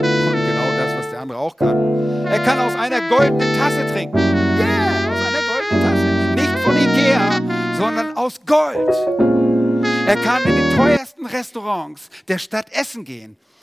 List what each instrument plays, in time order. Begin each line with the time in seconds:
Already playing: grand piano D3 A3 B3 E4 F4
0.03 muted trumpet B4
0.34 muted trumpet A4
1.60 grand piano D3 A3 B3 F4 E5
2.25 muted trumpet F4
2.89 muted trumpet E4
3.18 grand piano D3 A3 B3 E4 G4, muted trumpet F4
3.40 muted trumpet A4
4.13 grand piano F#2 G3 A#3 C#4 E4, muted trumpet G4
4.34 muted trumpet F#4
4.66 muted trumpet G#4
4.79 muted trumpet G4
5.11 muted trumpet A#4
5.61 muted trumpet G#4
5.71 grand piano F#2 G3 A#3 C#4 E4
5.93 muted trumpet G4
6.37 muted trumpet F#4
6.56 muted trumpet C5
6.66 grand piano B2 F#3 A#3 C#4 D4, muted trumpet B4
6.74 grand piano D#4
6.86 muted trumpet A#4
7.17 muted trumpet G#4
7.30 muted trumpet F#4
7.49 muted trumpet F4
7.80 muted trumpet D#4
8.75 grand piano D#4 B4
8.88 grand piano F#4 D#5
9.07 grand piano F4 C#5
9.19 grand piano A#2 G#3 C4 C#4 F4
9.84 muted trumpet G#4
10.15 muted trumpet A#4
10.34 muted trumpet C5
10.45 grand piano D#2 G3 A#3 C#4 F4, muted trumpet C#5
10.76 grand piano D#2 G3 A#3 C#4 E4, muted trumpet A#4
10.85 grand piano F4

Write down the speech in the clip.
Und genau das, was der andere auch kann. Er kann aus einer goldenen Tasse trinken. Yeah, aus einer goldenen Tasse. Nicht von Ikea, sondern aus Gold. Er kann in den teuersten Restaurants der Stadt essen gehen